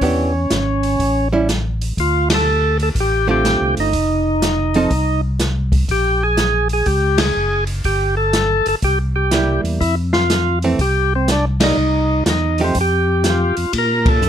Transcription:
0.00 0.47 E2 medium
0.00 0.31 E3 soft
0.00 0.31 B3 soft
0.00 1.28 C#4 medium
0.00 0.31 D4 soft
0.00 0.31 G4 soft
0.00 kick soft
0.00 open hi-hat soft
0.50 0.96 G#1 medium
0.50 snare medium
0.50 closed hi-hat soft
0.83 open hi-hat soft
0.99 1.93 A1 medium
0.99 kick soft
0.99 open hi-hat soft
1.33 1.47 G3 medium
1.33 1.47 C#4 medium
1.33 1.47 E4 medium
1.49 snare soft
1.49 closed hi-hat soft
1.81 open hi-hat soft
1.97 2.91 D2 medium
1.97 2.29 F4 medium
1.97 kick soft
1.97 open hi-hat soft
2.30 snare medium
2.30 ride medium
2.34 2.78 A4 medium
2.80 2.89 A4 medium
2.80 open hi-hat soft
2.95 3.56 A1 medium
2.95 kick soft
2.95 open hi-hat soft
3.00 3.28 G4 medium
3.27 3.90 D3 soft
3.27 3.90 A3 medium
3.27 3.90 C4 medium
3.27 3.90 F4 medium
3.27 3.75 G4 loud
3.45 snare medium
3.45 closed hi-hat soft
3.60 3.76 C2 medium
3.77 3.92 G1 medium
3.77 5.21 D#4 medium
3.77 open hi-hat soft
3.93 4.87 F1 medium
3.93 kick soft
3.93 open hi-hat soft
4.42 snare medium
4.42 closed hi-hat soft
4.74 4.90 F3 medium
4.74 4.90 C4 medium
4.74 4.90 D#4 medium
4.74 4.90 A4 medium
4.74 open hi-hat soft
4.91 5.85 C2 medium
4.91 kick soft
4.91 open hi-hat soft
5.40 snare medium
5.40 closed hi-hat soft
5.72 kick medium
5.72 open hi-hat soft
5.88 6.83 A#1 medium
5.88 6.23 G4 medium
5.88 kick soft
5.88 open hi-hat soft
6.23 6.68 G#4 medium
6.37 snare medium
6.37 closed hi-hat soft
6.69 6.87 G#4 medium
6.69 open hi-hat soft
6.86 7.32 C#2 medium
6.86 7.20 G4 medium
6.86 kick soft
6.86 open hi-hat soft
7.18 7.64 G#4 medium
7.18 snare medium
7.18 ride medium
7.36 7.81 F#1 medium
7.67 open hi-hat soft
7.84 8.62 G1 medium
7.84 8.15 G4 medium
7.84 kick soft
7.84 open hi-hat soft
8.17 8.67 A4 medium
8.33 snare medium
8.33 closed hi-hat soft
8.66 8.75 G1 soft
8.66 8.75 A4 medium
8.66 open hi-hat soft
8.82 9.60 C2 medium
8.82 8.99 G4 medium
8.82 kick soft
8.82 open hi-hat soft
9.16 9.61 G4 medium
9.31 9.81 G3 soft
9.31 9.82 A#3 medium
9.31 9.82 E4 medium
9.31 snare medium
9.31 closed hi-hat soft
9.64 9.79 E2 medium
9.64 open hi-hat soft
9.81 10.75 F2 medium
9.81 9.95 E4 medium
9.81 kick soft
9.81 open hi-hat soft
10.13 10.59 F4 loud
10.13 snare medium
10.30 snare medium
10.30 closed hi-hat soft
10.62 10.78 E3 medium
10.62 10.78 A3 medium
10.62 10.79 C4 medium
10.62 open hi-hat soft
10.79 11.73 C2 medium
10.79 11.13 G4 loud
10.79 kick soft
10.79 open hi-hat soft
11.15 11.31 C4 medium
11.28 11.45 D4 medium
11.28 snare medium
11.28 closed hi-hat soft
11.60 11.75 G3 medium
11.60 11.76 A#3 medium
11.60 11.76 D#4 medium
11.60 12.24 D#4 medium
11.60 snare medium
11.60 ride medium
11.77 12.23 C2 medium
12.26 12.72 E2 medium
12.26 12.61 D#4 medium
12.26 snare medium
12.26 closed hi-hat soft
12.58 12.74 F3 soft
12.58 12.75 A3 medium
12.58 12.75 D#4 medium
12.58 12.75 G4 medium
12.58 open hi-hat soft
12.64 12.79 C4 medium
12.75 13.53 F2 medium
12.75 kick soft
12.75 open hi-hat soft
12.81 13.55 G4 medium
13.24 snare medium
13.24 closed hi-hat soft
13.29 13.73 F4 medium
13.57 13.66 F2 soft
13.57 open hi-hat soft
13.73 14.21 A#2 medium
13.73 kick soft
13.73 ride medium
13.78 14.09 A#4 medium
14.06 14.29 A4 medium
14.06 kick medium
14.06 ride medium
14.22 14.29 F#2 medium
14.22 hi-hat pedal medium

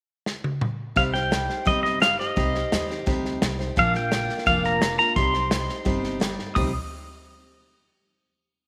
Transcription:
0.26 snare medium
0.44 high tom medium
0.61 mid tom medium
0.96 1.46 C2 medium
0.96 1.14 C3 medium
0.96 1.14 G3 medium
0.96 1.14 D#4 medium
0.96 1.14 G4 medium
0.96 1.13 C5 medium
0.96 1.02 F5 medium
0.96 kick medium
0.96 snare soft
1.14 1.31 D#4 soft
1.14 1.32 G4 soft
1.14 1.31 C5 soft
1.14 1.66 G5 medium
1.14 snare soft
1.31 1.49 G3 soft
1.31 1.49 D#4 medium
1.31 1.48 G4 medium
1.31 1.47 C5 medium
1.31 snare medium
1.31 hi-hat pedal medium
1.48 1.65 D#4 soft
1.48 1.65 G4 soft
1.48 1.66 C5 soft
1.48 snare soft
1.65 2.16 G1 medium
1.65 2.01 C3 medium
1.65 1.99 G3 medium
1.65 2.00 D#4 medium
1.65 2.01 G4 medium
1.65 2.02 C5 medium
1.65 1.82 D#5 medium
1.65 kick medium
1.65 snare soft
1.83 2.01 D#5 medium
1.83 snare soft
2.00 2.18 G3 medium
2.00 2.19 D#4 medium
2.00 2.19 G4 medium
2.00 2.18 C5 medium
2.00 2.19 F5 medium
2.00 snare loud
2.00 hi-hat pedal medium
2.19 2.35 D#4 soft
2.19 2.36 G4 soft
2.19 2.36 C5 soft
2.19 2.85 D#5 medium
2.19 snare soft
2.36 2.62 C2 medium
2.36 2.54 C3 medium
2.36 2.54 G3 medium
2.36 2.54 D#4 medium
2.36 2.54 G4 medium
2.36 2.54 C5 medium
2.36 kick medium
2.36 snare soft
2.55 2.71 D#4 soft
2.55 2.72 G4 soft
2.55 2.72 C5 soft
2.55 snare soft
2.72 3.02 D#2 medium
2.72 2.89 G3 medium
2.72 2.90 D#4 medium
2.72 2.89 G4 medium
2.72 2.88 C5 medium
2.72 snare medium
2.72 hi-hat pedal medium
2.89 3.05 D#4 soft
2.89 3.06 G4 soft
2.89 3.06 C5 medium
2.89 snare soft
3.06 3.37 D2 medium
3.06 3.41 C3 medium
3.06 3.40 G3 medium
3.06 3.42 D#4 medium
3.06 3.42 G4 medium
3.06 3.42 C5 medium
3.06 kick loud
3.06 snare soft
3.25 snare soft
3.42 3.72 C2 medium
3.42 3.59 G3 medium
3.42 3.59 D#4 medium
3.42 3.58 G4 medium
3.42 3.58 C5 medium
3.42 snare loud
3.42 hi-hat pedal medium
3.59 3.77 D#4 soft
3.59 3.77 G4 soft
3.59 3.77 C5 soft
3.59 snare soft
3.76 4.26 A#1 medium
3.76 3.94 A#2 medium
3.76 3.94 F3 medium
3.76 3.95 A#3 medium
3.76 3.94 D4 medium
3.76 3.93 F4 medium
3.76 3.92 A#4 medium
3.76 3.96 F5 medium
3.76 kick medium
3.76 snare soft
3.94 4.10 A#3 soft
3.94 4.12 D4 soft
3.94 4.12 F4 soft
3.94 4.11 A#4 soft
3.94 4.46 G5 medium
3.94 snare soft
4.11 4.45 A#3 medium
4.11 4.46 D4 medium
4.11 4.46 F4 medium
4.11 4.47 A#4 medium
4.11 snare medium
4.11 hi-hat pedal medium
4.29 snare soft
4.38 snare soft
4.46 4.96 F1 medium
4.46 4.81 A#2 medium
4.46 4.81 F3 medium
4.46 4.80 A#3 medium
4.46 4.81 D4 medium
4.46 4.81 F4 medium
4.46 4.82 A#4 medium
4.46 4.65 F5 medium
4.46 kick loud
4.46 snare soft
4.64 4.98 A#5 medium
4.64 snare soft
4.81 4.99 A#3 medium
4.81 4.99 D4 medium
4.81 4.98 F4 medium
4.81 4.97 A#4 medium
4.81 snare loud
4.81 hi-hat pedal medium
4.98 5.16 A#3 soft
4.98 5.17 D4 soft
4.98 5.17 F4 soft
4.98 5.16 A#4 soft
4.98 5.16 A#5 medium
4.98 snare soft
5.16 5.66 C2 medium
5.16 5.34 C3 medium
5.16 5.34 G3 medium
5.16 5.34 D#4 medium
5.16 5.35 G4 medium
5.16 5.33 C5 medium
5.16 6.17 C6 medium
5.16 kick loud
5.16 snare soft
5.34 5.51 D#4 soft
5.34 5.51 G4 soft
5.34 5.52 C5 soft
5.34 snare soft
5.51 5.69 G3 soft
5.51 5.69 D#4 medium
5.51 5.69 G4 medium
5.51 5.67 C5 medium
5.51 snare medium
5.51 hi-hat pedal medium
5.68 5.85 D#4 soft
5.68 5.85 G4 soft
5.68 5.85 C5 soft
5.68 snare soft
5.85 6.35 G1 medium
5.85 6.20 C3 medium
5.85 6.19 G3 medium
5.85 6.20 D#4 medium
5.85 6.21 G4 medium
5.85 6.21 C5 medium
5.85 kick loud
5.85 snare soft
6.04 snare soft
6.20 6.55 G3 medium
6.20 6.55 D#4 medium
6.20 6.56 G4 medium
6.20 6.56 C5 medium
6.20 snare loud
6.20 hi-hat pedal medium
6.39 snare soft
6.55 6.72 C2 medium
6.55 6.70 C3 medium
6.55 6.70 G3 medium
6.55 6.70 D#4 medium
6.55 6.71 G4 medium
6.55 6.71 C5 medium
6.55 6.72 D#6 medium
6.55 kick medium
6.55 floor tom medium
6.55 open hi-hat medium

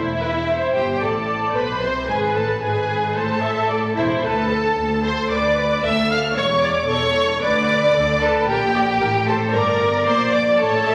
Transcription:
0.00 0.71 E1 medium
0.00 0.71 E2 soft
0.00 0.71 E4 medium
0.00 0.71 E5 medium
0.21 0.29 B4 soft
0.49 1.01 C5 soft
0.74 1.01 G1 soft
0.74 1.01 G2 soft
0.74 1.01 G4 soft
0.74 1.01 G5 medium
1.01 1.54 A1 soft
1.01 1.54 A2 soft
1.01 1.55 A4 soft
1.01 1.56 D5 soft
1.01 1.55 A5 medium
1.54 1.82 B1 medium
1.54 1.82 B2 soft
1.54 1.82 B4 soft
1.54 2.09 C5 soft
1.54 1.81 B5 medium
1.81 2.09 C2 soft
1.81 2.09 C3 soft
1.81 2.09 C5 soft
1.81 2.09 C6 medium
2.08 2.36 G#1 medium
2.08 2.36 G#2 medium
2.08 2.35 G#4 medium
2.08 2.62 B4 medium
2.08 2.17 G#5 medium
2.35 2.63 A1 medium
2.35 2.62 A2 soft
2.35 2.63 A4 soft
2.35 2.62 A5 medium
2.62 3.16 G#1 medium
2.62 3.16 G#2 medium
2.62 3.15 G#4 medium
2.62 3.15 B4 soft
2.62 3.15 G#5 medium
3.15 3.97 A1 medium
3.15 3.97 A2 medium
3.15 3.97 A4 medium
3.15 3.43 C5 soft
3.15 3.96 A5 medium
3.43 3.70 E5 soft
3.70 3.78 D5 medium
3.96 4.24 E1 soft
3.96 4.24 E2 medium
3.96 4.24 E4 medium
3.96 4.24 C5 medium
3.96 4.05 E5 medium
4.24 4.72 D2 medium
4.24 5.05 A4 medium
4.24 4.52 B4 medium
4.24 5.03 A5 medium
4.52 5.32 A4 soft
4.77 5.25 D2 medium
5.05 5.31 C5 medium
5.05 5.31 C6 medium
5.31 5.78 D2 medium
5.31 5.84 B4 medium
5.31 5.83 D5 medium
5.31 5.84 D6 medium
5.84 6.31 D2 medium
5.84 6.37 A4 medium
5.84 6.10 E5 medium
5.84 6.10 E6 medium
6.11 6.19 F5 medium
6.11 6.37 F6 medium
6.36 6.84 E1 medium
6.36 6.83 E2 medium
6.36 6.89 C#5 medium
6.36 6.45 C#5 medium
6.36 6.63 C#6 medium
6.63 6.71 D5 medium
6.63 6.90 D6 medium
6.89 7.36 E1 medium
6.89 7.36 E2 medium
6.89 7.41 A4 medium
6.89 7.42 C#5 medium
6.89 7.42 C#6 medium
7.42 7.89 D2 medium
7.42 7.89 D3 medium
7.42 7.95 B4 medium
7.42 8.21 D5 medium
7.42 8.20 D6 medium
7.95 8.43 D2 medium
7.95 8.43 D3 medium
7.95 8.22 A4 medium
8.22 8.49 A4 medium
8.22 8.50 B4 medium
8.22 8.49 A5 medium
8.48 8.98 A#1 medium
8.48 8.98 A#2 medium
8.48 9.27 G4 medium
8.48 8.57 A#4 medium
8.48 9.26 G5 medium
8.75 8.83 D5 medium
9.01 9.54 A1 medium
9.01 9.54 A2 medium
9.01 9.10 A#4 medium
9.28 9.55 A4 medium
9.28 9.54 C5 medium
9.28 9.36 A5 medium
9.54 10.07 G1 medium
9.54 10.07 G2 medium
9.54 10.07 A#4 medium
9.54 10.59 D5 medium
9.54 10.06 A#5 medium
10.06 10.60 A#1 medium
10.06 10.59 A#2 medium
10.06 10.33 C5 medium
10.06 10.33 C6 medium
10.33 10.59 D5 medium
10.33 10.41 D6 medium
10.59 10.94 A1 medium
10.59 10.94 A2 medium
10.59 10.94 A4 medium
10.59 10.86 C#5 medium
10.59 10.94 A5 loud
10.86 10.94 E5 medium

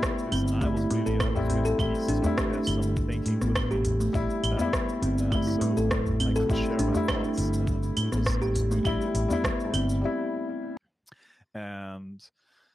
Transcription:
0.00 0.60 G3 medium
0.00 0.31 B3 medium
0.00 0.64 E4 loud
0.00 kick loud
0.00 cross-stick loud
0.00 cabasa medium
0.18 cabasa soft
0.32 0.84 G1 medium
0.32 0.47 C4 medium
0.32 open hi-hat medium
0.32 claves medium
0.48 cabasa medium
0.60 1.32 G3 medium
0.60 0.75 A3 medium
0.60 1.34 E4 medium
0.60 kick loud
0.60 cabasa medium
0.77 0.85 E4 medium
0.77 cabasa soft
0.90 1.02 A2 medium
0.90 1.05 A3 medium
0.90 open hi-hat medium
1.06 1.72 A1 medium
1.06 1.20 A4 medium
1.06 cabasa medium
1.20 kick loud
1.20 cross-stick medium
1.20 cabasa medium
1.20 claves medium
1.35 1.75 G3 medium
1.35 1.76 C4 medium
1.35 1.76 E4 medium
1.35 udu medium
1.35 cabasa soft
1.49 1.64 C4 medium
1.49 open hi-hat medium
1.49 udu medium
1.65 1.78 A4 medium
1.65 cabasa medium
1.78 1.90 A1 loud
1.78 2.20 G3 medium
1.78 1.94 A3 medium
1.78 2.20 C4 medium
1.78 2.21 E4 medium
1.78 kick loud
1.78 cabasa medium
1.78 claves medium
1.95 cabasa soft
2.08 2.19 A1 medium
2.08 2.23 D4 medium
2.08 open hi-hat medium
2.22 4.10 G3 medium
2.22 2.32 A3 medium
2.22 udu medium
2.22 cabasa medium
2.26 4.12 E4 medium
2.38 2.96 G4 medium
2.38 kick loud
2.38 cross-stick loud
2.38 cabasa medium
2.53 cabasa soft
2.67 3.19 G1 medium
2.67 open hi-hat medium
2.67 claves medium
2.82 cabasa medium
2.97 kick loud
2.97 cabasa medium
3.12 cabasa soft
3.26 3.37 A2 medium
3.26 open hi-hat medium
3.41 4.07 A1 medium
3.41 3.70 B3 medium
3.41 cross-stick soft
3.41 cabasa medium
3.56 kick loud
3.56 cross-stick medium
3.56 cabasa medium
3.56 claves medium
3.71 3.84 G4 medium
3.71 cabasa soft
3.85 open hi-hat medium
3.85 udu medium
4.00 4.58 A3 medium
4.00 cabasa medium
4.13 4.25 A1 medium
4.13 4.55 G3 medium
4.13 4.56 E4 loud
4.13 kick loud
4.13 cabasa medium
4.30 cabasa soft
4.43 4.54 A1 medium
4.43 open hi-hat medium
4.43 claves medium
4.57 5.28 G3 medium
4.57 5.01 B3 medium
4.57 udu medium
4.57 cabasa medium
4.61 5.30 E4 medium
4.73 kick loud
4.73 cross-stick loud
4.73 cabasa medium
4.89 cabasa soft
5.02 5.54 G1 medium
5.02 5.17 C4 medium
5.02 open hi-hat medium
5.18 cabasa medium
5.30 6.46 G3 medium
5.30 5.46 A3 loud
5.30 kick loud
5.30 cabasa medium
5.30 claves medium
5.34 6.48 E4 medium
5.47 5.55 E4 medium
5.47 cabasa soft
5.61 5.72 A2 medium
5.61 5.75 A3 loud
5.61 open hi-hat medium
5.77 6.42 A1 medium
5.77 5.90 A4 medium
5.77 cabasa medium
5.91 kick loud
5.91 cross-stick medium
5.91 cabasa soft
6.06 udu medium
6.06 cabasa soft
6.20 6.35 C4 medium
6.20 open hi-hat medium
6.20 udu medium
6.20 claves medium
6.36 6.49 A4 loud
6.36 cabasa medium
6.49 6.60 A1 loud
6.49 6.91 G3 medium
6.49 6.64 A3 medium
6.49 6.91 C4 medium
6.49 6.91 E4 medium
6.49 kick loud
6.49 cabasa medium
6.65 cabasa soft
6.79 6.90 A1 medium
6.79 6.94 D4 medium
6.79 open hi-hat medium
6.93 8.81 G3 medium
6.93 7.03 A3 loud
6.93 udu medium
6.93 cabasa medium
6.97 8.83 E4 loud
7.08 7.66 G4 medium
7.08 kick medium
7.08 cross-stick loud
7.08 cabasa medium
7.08 claves medium
7.24 cabasa soft
7.38 7.90 G1 loud
7.38 open hi-hat medium
7.53 cabasa medium
7.67 kick medium
7.67 cabasa medium
7.83 cabasa soft
7.97 8.08 A2 medium
7.97 open hi-hat medium
7.97 claves medium
8.12 8.78 A1 medium
8.12 8.40 B3 medium
8.12 cross-stick soft
8.12 cabasa medium
8.26 kick loud
8.26 cross-stick medium
8.26 cabasa medium
8.42 8.55 G4 medium
8.42 cabasa soft
8.55 open hi-hat medium
8.55 udu medium
8.71 9.28 A3 medium
8.71 cabasa medium
8.84 8.96 A1 loud
8.84 9.26 G3 medium
8.84 9.27 E4 loud
8.84 kick medium
8.84 cabasa medium
8.84 claves medium
9.01 cabasa soft
9.14 9.25 A1 medium
9.14 open hi-hat medium
9.28 9.99 G3 medium
9.28 9.72 B3 medium
9.28 udu medium
9.28 cabasa medium
9.32 10.01 E4 medium
9.44 kick loud
9.44 cross-stick loud
9.44 cabasa medium
9.60 cabasa soft
9.73 10.03 G1 loud
9.73 9.88 C4 medium
9.73 open hi-hat medium
9.73 claves medium
9.89 cabasa medium
10.01 10.73 G3 medium
10.01 10.75 E4 medium

